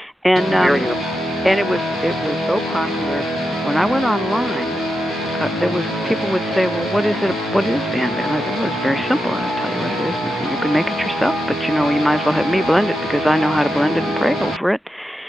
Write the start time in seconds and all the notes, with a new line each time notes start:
0.37 E3 G#3 B3 E4
0.68 E3 G#3 B3 E4
0.84 G#3 B3 E4
1.00 E3 G#3 B3 E4
1.15 G#3 B3 E4
1.46 G#3 B3 E4
1.77 G#3 B3 E4
1.93 E3 G#3 B3 E4
2.09 G#3 B3 E4
2.24 E3 G#3 B3 E4
2.55 E3 G#3 B3 E4
2.72 G#3 B3 E4
2.87 E3 G#3 B3 E4
3.21 E3 G#3 B3 E4
3.36 G#3 B3 E4
3.51 E3 G#3 B3 E4
3.68 G#3 B3 E4
3.98 G#3 B3 E4
4.30 G#3 B3 E4
4.46 E3 G#3 B3 E4
4.61 G#3 B3 E4
4.76 E3 G#3 B3 E4
5.09 E3 G#3 B3 E4
5.25 G#3 B3 E4
5.40 A2 E3 A3 C#4 E4
5.72 E3 A3 C#4 E4
5.88 A3 C#4 E4
6.04 A2 E3 A3 C#4 E4
6.19 A3 C#4 E4
6.51 A3 C#4 E4
6.82 A3 C#4 E4
6.97 E3 A3 C#4 E4
7.13 A3 C#4 E4
7.29 A2 E3 A3 C#4 E4
7.60 E3 A3 C#4 E4
7.76 A3 C#4 E4
7.92 B2 D#3 F#3 B3 D#4 A4
8.23 F#3 B3 D#4 A4
8.39 F#3 B3 D#4 A4
8.54 B2 D#3 F#3 B3 D#4 A4
8.71 F#3 B3 D#4 A4
9.02 F#3 B3 D#4 A4
9.33 F#3 B3 D#4 A4
9.48 F#3 B3 D#4 A4
9.64 F#3 B3 D#4 A4
9.80 B2 D#3 F#3 B3 D#4 A4
10.12 F#3 B3 D#4 A4
10.28 F#3 B3 D#4 A4
10.43 E3 G#3 B3 E4 G#4
10.74 G#3 B3 E4 G#4
10.89 B3 E4 G#4
11.05 E3 G#3 B3 E4 G#4
11.21 B3 E4 G#4
11.51 B3 E4 G#4
11.83 B3 E4 G#4
11.99 G#3 B3 E4 G#4
12.15 B3 E4 G#4
12.29 E3 G#3 B3 E4 G#4
12.62 G#3 B3 E4 G#4
12.77 B3 E4 G#4
12.93 E3 G#3 B3 E4 G#4
13.25 G#3 B3 E4 G#4
13.41 B3 E4 G#4
13.55 E3 G#3 B3 E4 G#4
13.72 B3 E4 G#4
14.02 B3 E4 G#4
14.35 B3 E4 G#4
14.50 G#3 B3 E4 G#4